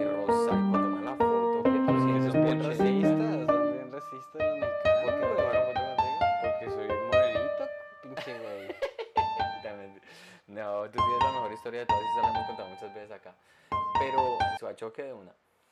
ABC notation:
X:1
M:4/4
L:1/16
Q:1/4=132
K:Cdor
V:1 name="Grand piano"
[Ddd']2 [B,Bb]2 [G,Gg]2 [Ddd']4 [B,Bb]4 [Ccc']2 | [C,Cc]4 [E,Ee]4 [G,Gg]2 [E,Ee]4 [Ddd']2 | z6 e2 d2 e2 (3d2 c2 d2 | e2 g2 a2 f2 e2 G2 c2 e2 |
d12 z4 | a2 g2 z12 | c'2 b2 z4 b3 a g4- | g2 z6 c'2 b2 a2 g2 |]